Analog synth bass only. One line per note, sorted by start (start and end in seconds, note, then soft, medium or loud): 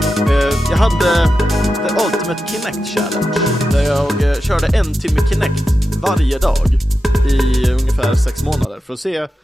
0.16 0.23 G#2 medium
0.51 0.91 D#1 medium
0.90 1.06 G#1 medium
1.15 1.30 G#1 medium
1.39 1.69 G#1 loud
3.71 4.03 G#1 loud
4.10 4.17 G#2 medium
4.44 4.85 D#1 medium
4.83 4.99 G#1 medium
5.08 5.24 G#1 medium
5.33 5.62 G#1 loud
5.67 5.99 G#1 loud
6.06 6.13 G#2 medium
6.41 6.81 D#1 medium
6.80 6.96 G#1 medium
7.04 7.20 G#1 medium
7.29 7.59 G#1 loud
7.64 7.96 G#1 loud
8.03 8.10 G#2 medium
8.38 8.65 D#1 medium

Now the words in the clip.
Jag hade The Ultimate Kinect Challenge, där jag eh, körde en timme Kinect varje dag i ungefär sex månader för att se